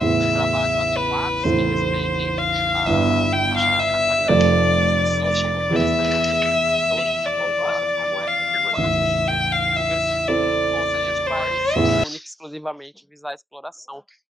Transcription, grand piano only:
0.01 1.40 A0 soft
0.01 1.41 A1 soft
0.01 1.41 B3 soft
0.01 1.41 E4 soft
0.01 1.41 G#4 soft
1.45 2.83 A0 soft
1.45 2.82 A1 soft
1.45 2.82 C4 soft
1.45 2.83 E4 soft
1.45 2.83 A4 soft
2.86 4.25 G1 soft
2.86 4.25 G2 soft
2.86 4.25 B3 soft
2.86 4.25 E4 soft
2.86 4.26 B4 soft
4.29 5.72 F1 soft
4.29 5.72 F2 soft
4.29 5.72 A3 soft
4.29 5.72 A4 soft
4.29 5.73 D5 soft
5.70 8.71 E2 soft
5.70 8.71 B3 soft
5.70 8.72 G#4 soft
5.75 8.73 B4 soft
8.77 11.72 A0 soft
8.77 11.72 A1 soft
10.28 11.72 C4 soft
10.28 11.72 E4 soft
10.28 11.72 A4 soft
11.76 12.04 A0 soft
11.76 12.04 A1 soft
11.76 12.04 B3 soft
11.76 12.04 E4 soft
11.76 12.04 G#4 soft

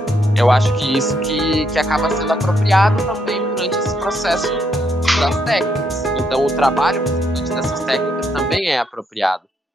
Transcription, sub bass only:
0.07 0.76 G#2 medium
1.24 1.36 D#1 loud
1.39 1.50 B1 medium
1.53 1.76 G#1 loud
1.82 2.05 G#1 medium
2.11 2.23 G#1 medium
2.40 2.94 G#2 medium
2.98 3.11 G#1 medium
3.85 4.09 E1 loud
4.15 4.38 E1 medium
4.44 4.56 E1 medium
4.72 5.41 E2 medium
5.89 6.02 B1 loud
6.05 6.16 G#1 medium
6.19 6.42 E1 loud
6.48 6.71 E1 medium
6.77 6.89 E1 medium
7.06 7.37 E2 medium
7.35 7.47 B1 medium
8.22 8.46 B1 medium
8.52 8.57 G#1 loud

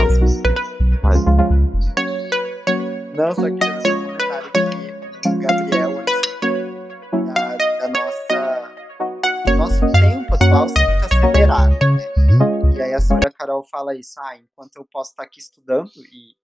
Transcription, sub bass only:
0.09 0.31 B1 loud
0.45 0.52 A#1 medium
0.80 0.94 B1 medium
1.03 1.18 C#2 loud
1.27 1.41 C#2 medium
1.50 1.65 C#2 medium
1.74 1.88 F1 medium
9.47 9.61 F#1 loud
9.70 9.85 F#1 loud
9.94 10.08 F#2 loud
10.29 10.36 F#1 medium
10.41 10.55 F#2 loud
10.76 10.83 C#2 medium
10.88 11.02 F#1 loud
11.11 11.26 B1 loud
11.35 11.49 C#2 loud
11.58 11.72 C#2 loud
11.81 11.96 C#3 loud
12.16 12.30 C#2 loud
12.28 12.43 C#3 loud
12.63 12.71 C#2 loud
12.98 13.13 F1 medium

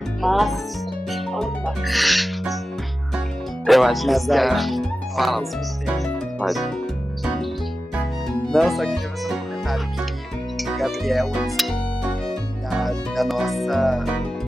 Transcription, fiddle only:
8.11 8.29 A#5 loud
8.27 8.45 G#5 medium
8.46 8.63 F#5 medium
8.62 8.79 E5 medium
8.80 8.98 D#5 loud
8.97 9.13 C#5 medium
9.13 9.31 B4 loud
9.30 9.47 A#4 medium
9.47 9.66 G#4 loud
9.65 9.83 A#4 loud
9.81 9.99 G#4 medium
9.97 10.15 F#4 medium
10.16 10.34 E4 medium
10.33 10.67 D#4 medium
10.84 11.01 D5 loud
11.00 11.20 D#5 loud
11.18 11.36 F#5 medium
11.35 11.53 G#5 loud
11.52 11.69 F5 loud
11.68 12.19 F#5 loud
12.20 12.38 D#5 loud
12.37 12.54 C#5 medium
12.54 12.73 F#4 medium
12.71 12.88 A#4 medium
12.89 13.07 C#5 loud
13.06 14.08 D#5 medium

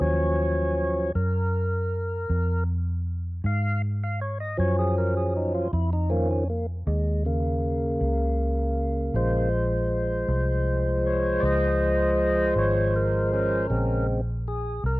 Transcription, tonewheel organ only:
0.00 1.11 F3 soft
0.00 1.11 F#3 soft
0.00 1.11 C#4 medium
0.00 1.12 C#5 medium
1.15 2.64 A#4 medium
3.46 3.82 F5 medium
4.03 4.20 F5 medium
4.21 4.38 C#5 medium
4.40 4.57 D#5 medium
4.57 5.68 F3 soft
4.57 5.68 F#3 soft
4.57 5.68 C#4 medium
4.57 4.77 C#5 medium
4.79 4.96 G#4 medium
4.98 5.15 A#4 medium
5.17 5.34 G#4 medium
5.37 5.53 D#4 medium
5.54 5.71 F4 medium
5.73 5.90 E4 medium
5.93 6.10 D#4 medium
6.10 6.44 D#3 soft
6.10 6.44 F3 soft
6.10 6.28 A#3 medium
6.10 6.30 C#4 soft
6.31 6.48 C#4 medium
6.50 6.67 A#3 medium
6.87 7.24 G#3 medium
7.25 9.49 C#3 medium
7.25 9.49 A#3 medium
9.15 13.67 F3 soft
9.15 13.67 G#3 soft
9.15 13.67 C5 medium
11.06 11.42 C#5 medium
11.40 11.44 D5 medium
11.45 12.54 D#5 loud
12.59 12.94 C#5 medium
12.96 13.32 A#4 medium
13.33 14.05 C#4 medium
13.33 14.07 A#4 medium
13.70 14.21 C#3 medium
13.70 14.21 G#3 soft
13.70 14.21 C4 medium
14.48 14.84 G#4 medium
14.86 15.00 A#4 medium

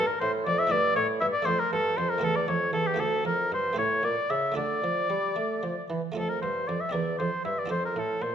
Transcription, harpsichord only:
0.00 0.19 G2 medium
0.00 0.18 A#3 medium
0.00 0.67 E4 medium
0.00 0.69 G4 medium
0.22 0.44 A2 medium
0.47 0.69 F2 medium
0.67 1.41 A3 medium
0.67 1.43 E4 medium
0.67 1.44 A4 medium
0.71 0.94 G2 medium
0.96 1.19 A2 medium
1.22 1.45 G2 medium
1.42 1.69 A3 medium
1.42 2.19 D4 medium
1.42 2.20 A4 medium
1.47 1.70 F2 medium
1.73 1.96 G2 medium
1.98 2.21 F2 medium
2.18 2.45 A3 medium
2.18 2.96 G4 medium
2.18 2.96 A4 medium
2.22 2.46 E2 medium
2.48 2.71 F2 medium
2.73 2.97 E2 medium
2.94 3.47 A3 medium
2.94 3.74 F4 medium
2.94 3.74 A4 medium
2.99 3.23 D2 medium
3.25 3.49 F2 medium
3.52 3.75 G2 medium
3.73 4.51 A3 medium
3.73 4.53 G4 medium
3.73 4.54 A4 medium
3.77 4.01 A2 medium
4.03 4.27 A#2 medium
4.30 4.54 C#3 medium
4.52 5.06 A3 soft
4.52 6.11 F4 soft
4.52 6.12 A4 soft
4.57 4.81 D3 medium
4.84 5.08 F3 medium
5.10 5.34 G3 medium
5.36 5.60 A3 medium
5.63 5.87 F3 medium
5.90 6.14 E3 medium
6.12 6.39 A3 soft
6.12 6.90 F4 soft
6.12 6.91 A4 soft
6.17 6.40 F2 soft
6.43 6.66 G2 soft
6.69 6.92 F2 soft
6.89 7.65 C4 soft
6.89 7.67 G4 soft
6.89 7.68 A#4 soft
6.94 7.17 E2 soft
7.20 7.43 F2 soft
7.45 7.68 G2 soft
7.66 8.18 C4 soft
7.66 8.35 F4 soft
7.66 8.35 A4 soft
7.70 7.94 F2 soft
7.96 8.19 A2 soft
8.22 8.35 A#2 soft

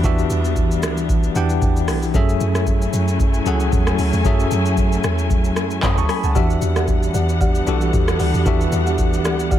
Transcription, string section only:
0.00 2.10 E3 medium
0.00 2.10 G3 medium
0.00 2.10 B3 medium
0.00 2.10 D4 medium
0.00 6.31 E4 medium
2.14 6.31 F#3 medium
2.14 6.31 A3 loud
2.14 6.31 C#4 medium
2.14 6.31 G#5 medium
6.35 9.59 E3 medium
6.35 9.59 G3 medium
6.35 9.59 B3 medium
6.35 9.59 D4 medium
6.35 9.59 F#5 medium

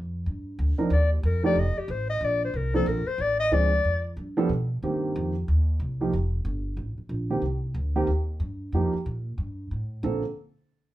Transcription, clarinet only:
0.93 1.11 D5 medium
1.12 1.27 G4 medium
1.26 1.45 A#4 medium
1.46 1.61 D5 loud
1.59 1.80 D#5 medium
1.79 1.92 G4 medium
1.91 2.09 C5 medium
2.10 2.26 D#5 medium
2.24 2.43 D5 medium
2.44 2.58 C5 medium
2.56 2.75 A#4 medium
2.75 2.90 A4 medium
2.88 3.08 A#4 medium
3.07 3.23 C5 medium
3.21 3.39 D5 medium
3.40 3.55 D#5 loud
3.53 4.05 D5 medium

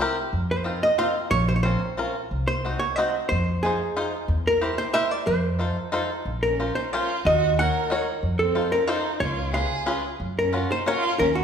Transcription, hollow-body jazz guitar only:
0.00 0.13 G4 medium
0.51 0.84 C5 medium
0.83 0.98 D#5 medium
0.99 1.30 F5 loud
1.31 1.46 C#5 loud
1.49 1.55 C5 medium
1.56 1.62 C#5 medium
1.63 2.12 C5 medium
2.48 2.79 C5 medium
2.79 2.96 C#5 medium
2.96 3.28 D#5 loud
3.29 3.64 C5 loud
3.63 4.09 G#4 medium
4.47 4.78 A#4 medium
4.78 4.95 C5 medium
4.94 5.11 E5 loud
5.11 5.28 D5 loud
5.27 5.89 C5 medium
6.43 6.75 A#4 medium
6.75 6.93 C5 medium
6.93 7.27 C#5 medium
7.26 7.59 D#5 loud
7.59 8.04 F#5 loud
8.39 8.73 A4 medium
8.72 8.87 A#4 medium
8.87 9.20 C5 medium
9.20 9.51 C#5 medium
9.54 10.00 F5 medium
10.39 10.71 A#4 medium
10.72 10.87 C5 medium
10.88 11.19 C#5 loud
11.19 11.37 A#4 loud
11.35 11.44 F#4 medium

